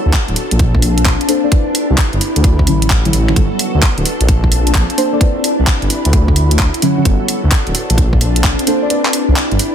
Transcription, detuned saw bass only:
0.05 0.11 D2 medium
0.28 0.34 D1 medium
0.52 1.15 A#1 loud
1.90 1.96 C2 medium
2.13 2.19 G1 medium
2.36 2.68 D2 loud
2.67 3.10 A1 medium
3.13 3.33 A1 medium
3.36 3.48 G1 loud
3.74 3.80 D2 medium
3.97 4.04 D1 loud
4.20 4.84 A#1 loud
5.59 5.65 C2 medium
5.82 5.88 G1 medium
6.05 6.69 D2 loud
7.05 7.17 G1 loud
7.44 7.50 D2 medium
7.67 7.73 D1 medium
7.90 8.53 A#1 loud
9.28 9.34 C2 medium
9.51 9.57 G1 medium

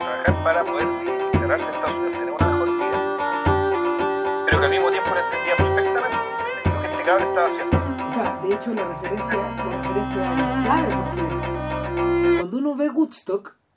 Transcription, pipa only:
0.00 0.21 F3 medium
0.00 0.22 C4 medium
0.25 0.47 C3 medium
0.25 0.48 G3 medium
0.52 0.63 C3 medium
0.52 0.64 G3 medium
0.65 0.77 C3 medium
0.65 0.78 G3 medium
0.79 1.01 C3 medium
0.79 1.02 G3 medium
1.06 1.17 C3 medium
1.06 1.18 G3 medium
1.19 1.30 C3 medium
1.19 1.31 G3 medium
1.33 1.54 C3 medium
1.33 1.55 G3 medium
1.59 1.70 C3 medium
1.59 1.71 G3 medium
1.73 1.84 C3 medium
1.73 1.85 G3 medium
1.86 2.08 C3 medium
1.86 2.08 G3 loud
2.13 2.34 C3 medium
2.13 2.35 G3 medium
2.39 2.61 G3 medium
2.39 2.62 D4 medium
2.66 2.77 G3 medium
2.66 2.78 D4 medium
2.79 2.90 G3 medium
2.79 2.91 D4 medium
2.92 3.14 G3 medium
2.92 3.15 D4 medium
3.18 3.30 G3 medium
3.18 3.31 D4 medium
3.32 3.43 G3 medium
3.32 3.44 D4 medium
3.45 3.67 G3 medium
3.45 3.68 D4 medium
3.72 3.83 G3 medium
3.72 3.84 D4 medium
3.85 3.96 G3 medium
3.85 3.97 D4 medium
3.99 4.20 G3 medium
3.99 4.21 D4 loud
4.25 4.47 G3 medium
4.25 4.48 D4 medium
4.52 4.73 C3 medium
4.52 4.74 G3 medium
4.79 4.90 C3 medium
4.79 4.91 G3 medium
4.92 5.03 C3 medium
4.92 5.04 G3 medium
5.05 5.27 C3 medium
5.05 5.28 G3 loud
5.32 5.43 C3 medium
5.32 5.44 G3 medium
5.45 5.56 C3 medium
5.45 5.57 G3 medium
5.58 5.80 C3 medium
5.58 5.81 G3 loud
5.85 5.96 C3 medium
5.85 5.97 G3 medium
5.98 6.09 C3 medium
5.98 6.10 G3 medium
6.12 6.33 C3 medium
6.12 6.34 G3 loud
6.38 6.60 C3 medium
6.38 6.61 G3 medium
6.65 6.87 C3 medium
6.65 6.87 G3 medium
6.92 7.03 C3 medium
6.92 7.03 G3 medium
7.04 7.16 C3 medium
7.04 7.17 G3 medium
7.19 7.40 C3 medium
7.19 7.41 G3 medium
7.45 7.56 C3 medium
7.45 7.57 G3 medium
7.58 7.69 C3 medium
7.58 7.70 G3 medium
7.72 7.93 C3 medium
7.72 7.94 G3 loud
7.98 8.09 C3 medium
7.98 8.10 G3 medium
8.12 8.22 C3 medium
8.12 8.23 G3 medium
8.24 8.46 C3 medium
8.24 8.47 G3 medium
8.51 8.73 C3 medium
8.51 8.73 G3 medium
8.77 8.99 C3 medium
8.77 9.00 G3 loud
9.04 9.15 C3 medium
9.04 9.16 G3 medium
9.17 9.29 C3 medium
9.17 9.29 G3 medium
9.31 9.53 C3 medium
9.31 9.54 G3 medium
9.58 9.69 C3 medium
9.58 9.69 G3 medium
9.71 9.82 C3 medium
9.71 9.83 G3 medium
9.83 10.05 C3 medium
9.83 10.06 G3 medium
10.11 10.22 C3 medium
10.11 10.23 G3 medium
10.24 10.35 C3 medium
10.24 10.36 G3 medium
10.37 10.59 C3 loud
10.37 10.60 G3 loud
10.64 10.75 C3 medium
10.64 10.76 G3 medium
10.77 10.88 C3 medium
10.77 10.89 G3 medium
10.90 11.12 C3 medium
10.90 11.13 G3 medium
11.17 11.28 C3 medium
11.17 11.29 G3 medium
11.30 11.41 C3 medium
11.30 11.42 G3 medium
11.43 11.65 C3 medium
11.43 11.66 G3 medium
11.70 11.81 C3 medium
11.70 11.82 G3 medium
11.84 11.95 C3 medium
11.84 11.96 G3 medium
11.97 12.19 C3 medium
11.97 12.20 G3 medium
12.23 12.35 C3 medium
12.23 12.35 G3 medium
12.37 12.43 C3 medium
12.37 12.43 G3 medium

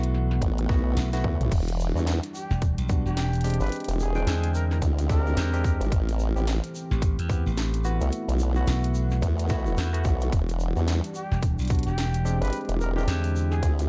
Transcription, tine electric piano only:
0.00 0.66 A3 loud
0.00 0.66 B3 medium
0.00 0.66 E4 medium
0.00 0.66 F#4 loud
0.69 1.09 A3 loud
0.69 1.09 B3 medium
0.69 1.09 E4 medium
0.69 1.09 F#4 loud
1.13 1.50 A3 loud
1.13 1.50 B3 medium
1.13 1.50 E4 medium
1.13 1.50 F#4 loud
1.96 2.05 G3 medium
1.96 2.05 B3 medium
1.96 2.05 D4 medium
1.96 2.05 F#4 medium
2.89 3.10 G3 medium
2.89 3.10 B3 medium
2.89 3.10 D4 medium
2.89 3.10 F#4 medium
3.44 4.12 G#3 loud
3.44 4.12 C4 medium
3.44 4.12 D4 medium
3.44 4.12 G4 loud
4.16 5.07 G#3 loud
4.16 5.07 C4 medium
4.16 5.07 D4 medium
4.16 5.07 G5 loud
5.09 5.49 G#3 loud
5.09 5.49 C4 medium
5.09 5.50 D4 medium
5.09 5.49 G4 loud
5.53 5.91 G#3 loud
5.53 5.91 C4 medium
5.53 5.91 D4 medium
5.53 5.91 G4 loud
6.36 6.45 B3 medium
6.36 6.45 C4 medium
6.36 6.45 E4 medium
6.36 6.45 G4 medium
7.29 7.50 B3 medium
7.29 7.50 C4 medium
7.29 7.50 E4 medium
7.29 7.50 G4 medium
7.85 8.52 A3 loud
7.85 8.52 B3 medium
7.85 8.52 E4 medium
7.85 8.52 F#4 loud
8.56 9.47 A3 loud
8.56 9.47 B3 medium
8.56 9.47 E4 medium
8.56 9.47 F#4 loud
9.49 9.90 A3 loud
9.49 9.90 B3 medium
9.49 9.90 E4 medium
9.49 9.90 F#4 loud
9.93 10.31 A3 loud
9.93 10.31 B3 medium
9.93 10.31 E4 medium
9.93 10.31 F#4 loud
10.76 10.86 G3 medium
10.76 10.86 B3 medium
10.76 10.86 D4 medium
10.76 10.86 F#4 medium
11.70 11.91 G3 medium
11.70 11.91 B3 medium
11.70 11.90 D4 medium
11.70 11.91 F#4 medium
12.25 12.93 G#3 loud
12.25 12.93 C4 medium
12.25 12.93 D4 medium
12.25 12.93 G4 loud
12.96 13.87 G#3 loud
12.96 13.87 C4 medium
12.96 13.87 D4 medium
12.96 13.87 G4 loud

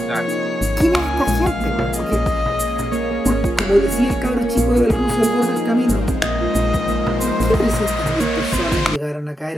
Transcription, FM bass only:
0.61 0.87 G#1 medium
0.94 1.20 C#2 medium
1.27 2.04 A#1 loud
2.12 3.19 A#1 medium
3.26 3.51 G#1 medium
3.58 4.52 F1 medium
4.57 4.83 A#1 loud
4.90 5.04 A#1 medium
5.89 6.15 G#1 medium
6.22 6.48 A#1 medium
6.55 7.32 A#1 loud
7.40 8.47 A#1 medium
8.53 8.78 G#1 medium
8.85 8.96 G#1 medium

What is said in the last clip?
¿Quién es esta gente? Porque, como decía el cabro chico del ruso al borde del camino, ¿por qué 300.000 personas llegaron a caer?